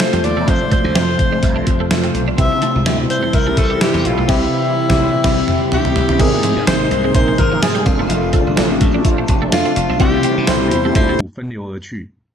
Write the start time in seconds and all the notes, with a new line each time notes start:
Already playing: C3 F3 A3 C4 F4 A4 C5
0.00 F4 A4 C5, snare, closed hi-hat, cowbell
0.13 F2 G3, closed hi-hat
0.24 D#2 D5, muted clean electric guitar stroke, closed hi-hat
0.36 E2 A3
0.47 F2 F3 C4 F4 A4 C5, kick, closed hi-hat, cowbell
0.61 muted clean electric guitar stroke
0.71 A3 C5, kick, closed hi-hat
0.84 D2
0.95 F2 C4, snare, closed hi-hat, cowbell
1.08 muted clean electric guitar stroke
1.19 kick, closed hi-hat
1.32 D4
1.43 C2, kick, closed hi-hat, cowbell
1.56 D4 F4 A4 C5
1.67 F2, muted clean electric guitar stroke, kick, closed hi-hat
1.80 A3
1.90 F2 F4 A4 C5, snare, closed hi-hat, cowbell
2.04 C4, closed hi-hat
2.14 B1, muted clean electric guitar stroke, closed hi-hat
2.28 D4
2.37 C2 C3 E3 G3 C4 E4 G4 B4 E5, kick, closed hi-hat, cowbell
2.45 C5
2.52 muted clean electric guitar stroke
2.62 A3, closed hi-hat
2.75 C2
2.86 D2 G3, snare, closed hi-hat, cowbell
2.99 muted clean electric guitar stroke
3.10 C5, closed hi-hat
3.23 A3
3.33 C2 A#4, kick, closed hi-hat, cowbell
3.46 A3 E4 G4 C5
3.57 C2 A4, muted clean electric guitar stroke, kick, closed hi-hat
3.70 G3
3.81 E4 G4 C5, snare, closed hi-hat, cowbell
3.94 E2 G3, closed hi-hat
4.04 A#1 F4, muted clean electric guitar stroke, closed hi-hat
4.18 B1 A3
4.28 C2 C3 C4 E4 G4 C5, kick, snare, crash
4.89 C2 C3 C4 E4 G4 C5, kick, snare
5.23 C2 C3 C4 E4 G4 C5, kick, snare, crash
5.48 mid tom
5.72 G4 G5, floor tom
5.85 floor tom
5.96 floor tom
6.09 floor tom
6.19 G#1 G#2 C3 G#3 A#3 C4 D#4 G#4 A#4 C5 G#5, kick, closed hi-hat, crash, cowbell
6.33 muted clean electric guitar stroke
6.43 F3 C4 D#4 A#4, closed hi-hat
6.56 G#2
6.67 G#1 G3 C4 D#4 G#4 C5 C6, snare, closed hi-hat, tambourine, cowbell
6.80 C4 D#4 G4, muted clean electric guitar stroke
6.91 C2, closed hi-hat
7.04 G#3 C4 D#4 G#4
7.14 A#1 C4 D#4 A#4 C5 C6, kick, closed hi-hat, cowbell
7.28 G#3
7.38 G#1 A#4 A#5, muted clean electric guitar stroke, kick, closed hi-hat
7.52 F3
7.62 G#2 C4 D#4 G#4 G#5, snare, closed hi-hat, tambourine, cowbell
7.75 G3, closed hi-hat
7.85 F1 C3 F3 A3 C4 D4 F4 A4 F5, muted clean electric guitar stroke, kick, closed hi-hat
7.99 E1 A3
8.09 F1 F3 F4 A4 D5, closed hi-hat, cowbell
8.22 muted clean electric guitar stroke
8.33 A3 F4 A4 C5, kick, closed hi-hat
8.47 G1
8.57 A1 C4 D4 F4 A4, snare, closed hi-hat, tambourine, cowbell
8.70 C4 E4 G4, muted clean electric guitar stroke
8.81 A1, kick, closed hi-hat
8.94 D4 F4 A4
9.04 F4 A4 C5, kick, closed hi-hat, cowbell
9.18 D4
9.28 F1, muted clean electric guitar stroke, kick, closed hi-hat
9.42 A3
9.52 F2 D4 F4 A4 F5, snare, closed hi-hat, tambourine, cowbell
9.65 C4, closed hi-hat
9.76 F1, muted clean electric guitar stroke, closed hi-hat
9.90 B1 D4
9.99 C2 C3 E3 G3 C4 E4 G4 A#4 C5 D5 G5, kick, closed hi-hat, cowbell
10.14 muted clean electric guitar stroke
10.23 C4 E4 G4 C5, closed hi-hat
10.37 C3
10.47 C2 G3 D4 F4 A4 C5 C6, snare, closed hi-hat, tambourine, cowbell
10.60 C4 E4 G4, muted clean electric guitar stroke
10.71 E2, closed hi-hat
10.85 A3 C4 E4 G4
10.95 D2 D4 F4 A4 C5 C6, kick, closed hi-hat, cowbell
11.09 A3